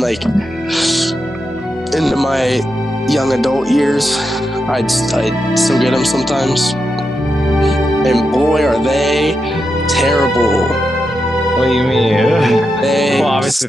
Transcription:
0.01 double bass section E1, cello section E2, harp E3, french horn section F#3 B3, viola section E4, clarinet B4, violin section E5, flute section F#5
0.21 harp B3
0.42 harp E4
0.62 harp F#4
0.82 double bass section E1, cello section E2, harp B4
1.02 harp E5
1.22 harp F#5
1.42 harp B5
1.60 double bass section E1, cello section E2, viola section F#4, violin section F#5, harp F#5
1.82 harp E5
2.02 harp B4
2.22 harp E4
2.41 double bass section A1, harp A2, cello section A2, french horn section A3 C4, viola section G4, clarinet C5, violin section G5, flute section A5
2.63 harp E3
2.82 harp C4
3.03 harp E4
3.22 double bass section A1, cello section A2, harp A4
3.42 harp C5
3.61 viola section A4, harp E5, violin section A5
3.82 harp A5
4.01 double bass section A1, cello section A2, viola section G4, harp E5, violin section G5
4.22 harp C5
4.41 harp A4
4.60 harp C4
4.78 double bass section B1, harp B2, cello section B2, french horn section D4, viola section E4, clarinet D5, violin section E5
5.00 harp F#3
5.19 harp B3
5.39 harp D4
5.58 double bass section B1, cello section B2, harp A4
5.78 harp B4
5.98 harp D5
6.18 harp A5
6.37 double bass section B1, cello section B2, viola section F#4, harp D5, violin section F#5
6.58 harp B4
6.77 harp A4
6.97 harp B3
7.16 double bass section D2, harp D3, cello section D3, french horn section A3, viola section G4, violin section G5, flute section A5
7.36 harp A3
7.56 harp D4
7.75 harp G4
7.94 double bass section D2, cello section D3, harp A4
8.15 harp D5
8.35 viola section A4, violin section A5
8.54 harp A5
8.74 double bass section D2, cello section D3, viola section G4, violin section G5
8.94 harp D5
9.15 harp A4
9.34 harp D4
9.53 double bass section E1, cello section E2, harp E3, french horn section G3 G4, viola section B4, clarinet B4, flute section G5, violin section B5
9.73 harp G3
9.93 harp B3
10.12 harp E4
10.32 double bass section E1, cello section E2, harp G4
10.71 viola section C5, harp E5, violin section C6
10.92 harp B5
11.10 double bass section E1, cello section E2, viola section B4, harp G5, violin section B5
11.31 harp B4
11.51 harp G4
11.71 harp B3
11.90 double bass section A1, harp A2, cello section A2, french horn section G3 C4, viola section A4, clarinet C5, violin section A5
12.10 harp E3
12.30 harp G3
12.50 harp C4
12.70 double bass section A1, cello section A2
12.90 harp G4
13.10 viola section F#4, harp C5, violin section F#5
13.31 harp A5
13.47 violin section G5

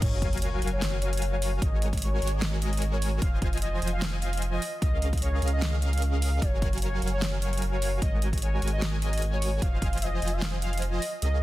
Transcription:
0.02 sub bass F#1, analog polysynth F#3 F#4, soft synth lead C#5, kick, closed hi-hat, crash, sub drop
0.22 kick, closed hi-hat
0.33 closed hi-hat
0.37 closed hi-hat
0.42 soft synth lead C#5, closed hi-hat
0.62 sub bass F#1, analog polysynth F#3 F#4 A#4 F5 G#5, closed hi-hat
0.68 closed hi-hat
0.73 soft synth lead C#5
0.82 snare, closed hi-hat
1.02 soft synth lead C#5, closed hi-hat
1.13 closed hi-hat
1.17 closed hi-hat
1.22 closed hi-hat
1.33 soft synth lead C#5
1.42 open hi-hat
1.62 sub bass G#1, soft synth lead D#5, kick, closed hi-hat
1.82 closed hi-hat
1.93 kick, closed hi-hat
1.98 closed hi-hat
2.02 soft synth lead C#5, closed hi-hat
2.22 sub bass G#1, analog polysynth G#3 F#4 A#4 C#5 G#5, closed hi-hat
2.27 closed hi-hat
2.33 soft synth lead D#5
2.42 snare, closed hi-hat
2.62 soft synth lead D#5, closed hi-hat
2.73 closed hi-hat
2.77 closed hi-hat
2.82 closed hi-hat
2.93 soft synth lead C#5
3.02 open hi-hat
3.22 sub bass F1, soft synth lead F5, kick, closed hi-hat
3.42 kick, closed hi-hat
3.53 closed hi-hat
3.57 closed hi-hat
3.62 soft synth lead D#5, closed hi-hat
3.82 sub bass F1, analog polysynth F3 F4 C5 D#5 G#5, closed hi-hat
3.88 closed hi-hat
3.93 soft synth lead F5
4.02 snare, closed hi-hat
4.22 soft synth lead F5, closed hi-hat
4.33 closed hi-hat
4.37 closed hi-hat
4.42 closed hi-hat
4.53 soft synth lead D#5
4.62 open hi-hat
4.82 sub bass C#2, analog polysynth C#4 G#4 A#4 D#5 F5, soft synth lead D#5, kick, closed hi-hat
5.02 closed hi-hat
5.13 kick, closed hi-hat
5.18 closed hi-hat
5.22 soft synth lead C#5, closed hi-hat
5.42 sub bass C#2, analog polysynth C#4 G#4 A#4 D#5 F5, closed hi-hat
5.48 closed hi-hat
5.53 soft synth lead D#5
5.62 snare, closed hi-hat
5.82 soft synth lead F5, closed hi-hat
5.93 closed hi-hat
5.98 closed hi-hat
6.02 closed hi-hat
6.13 soft synth lead F5
6.22 open hi-hat
6.42 sub bass F#1, analog polysynth F#3 F#4 A#4 F5 G#5, soft synth lead C#5, kick, closed hi-hat
6.62 kick, closed hi-hat
6.73 closed hi-hat
6.78 closed hi-hat
6.82 soft synth lead C#5, closed hi-hat
7.02 sub bass F#1, analog polysynth F#3 F#4 A#4 F5 G#5, closed hi-hat
7.08 closed hi-hat
7.13 soft synth lead C#5
7.22 snare, closed hi-hat
7.42 soft synth lead C#5, closed hi-hat
7.53 closed hi-hat
7.58 closed hi-hat
7.62 closed hi-hat
7.73 soft synth lead C#5
7.82 open hi-hat
8.02 sub bass G#1, analog polysynth G#3 F#4 A#4 C#5 G#5, soft synth lead D#5, kick, closed hi-hat
8.22 closed hi-hat
8.33 kick, closed hi-hat
8.38 closed hi-hat
8.42 soft synth lead C#5, closed hi-hat
8.62 sub bass G#1, analog polysynth G#3 F#4 A#4 C#5 G#5, closed hi-hat
8.68 closed hi-hat
8.73 soft synth lead D#5
8.82 snare, closed hi-hat
9.02 soft synth lead D#5, closed hi-hat
9.13 closed hi-hat
9.18 closed hi-hat
9.22 closed hi-hat
9.33 soft synth lead C#5
9.42 open hi-hat
9.62 sub bass F1, analog polysynth F3 F4 C5 D#5 G#5, soft synth lead F5, kick, closed hi-hat
9.82 kick, closed hi-hat
9.93 closed hi-hat
9.98 closed hi-hat
10.02 soft synth lead D#5, closed hi-hat
10.22 sub bass F1, analog polysynth F3 F4 C5 D#5 G#5, closed hi-hat
10.28 closed hi-hat
10.33 soft synth lead F5
10.42 snare, closed hi-hat
10.62 soft synth lead F5, closed hi-hat
10.73 closed hi-hat
10.78 closed hi-hat
10.82 closed hi-hat
10.93 soft synth lead D#5
11.02 open hi-hat
11.22 sub bass C#2, analog polysynth C#4 G#4 A#4 D#5 F5, soft synth lead D#5, closed hi-hat

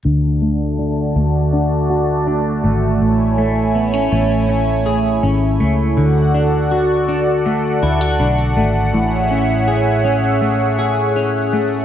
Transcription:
0.04 fingered electric bass D2, clean electric guitar D3, analog synth pad A3 F#4 D5 A5
0.42 clean electric guitar A3
0.79 clean electric guitar D4
1.16 fingered electric bass D2, clean electric guitar A3
1.53 clean electric guitar D4
1.90 clean electric guitar F#4
2.27 clean electric guitar D4
2.64 fingered electric bass G#1, clean electric guitar A3
3.00 fingered electric bass A1, analog synth pad E4 C#5 G#5
3.38 clean electric guitar A3
3.75 clean electric guitar B3
3.94 clean electric guitar C#4
4.12 fingered electric bass A1, clean electric guitar A3
4.49 clean electric guitar C#4
4.86 clean electric guitar G#4
5.23 fingered electric bass G#1, clean electric guitar C#4
5.60 fingered electric bass C#2, clean electric guitar A3
5.97 fingered electric bass D2, clean electric guitar D3, analog synth pad F#4 A4 D5 F#5
6.34 clean electric guitar D4
6.71 clean electric guitar F#4
7.08 clean electric guitar D4
7.46 clean electric guitar A3
7.83 fingered electric bass D2, clean electric guitar E4
8.01 clean electric guitar F#4
8.20 fingered electric bass B1, clean electric guitar D4
8.57 fingered electric bass G#1, clean electric guitar A3
8.93 fingered electric bass A1, clean electric guitar A2, analog synth pad G#4 C#5 E5
9.31 clean electric guitar C#4
9.68 clean electric guitar G#4
10.05 clean electric guitar C#4
10.42 clean electric guitar A3
10.79 clean electric guitar G#4
11.16 clean electric guitar C#4
11.53 clean electric guitar A3

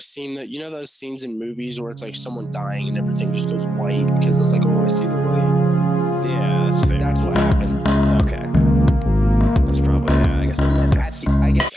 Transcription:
1.38 analog synth pad C#3
1.92 analog synth pad G#3
2.12 analog synth pad F3
2.44 analog synth pad F4
3.09 analog synth pad G#4
6.83 analog synth bass C#2, kick
7.35 analog synth bass C#2, darbuka tek
7.51 kick
7.79 analog synth pad A#3
7.86 analog synth bass C#2, darbuka tek
8.03 darbuka ka
8.20 kick
8.54 analog synth bass C#2, darbuka dum
8.88 kick
9.06 analog synth bass G#1
9.41 darbuka tek
9.56 analog synth bass C#2, kick
10.08 analog synth bass C#2, darbuka tek
10.24 kick
10.58 analog synth bass C#2, darbuka tek
10.76 darbuka ka
10.92 kick
11.26 analog synth bass C#2, darbuka ka
11.60 cross-stick

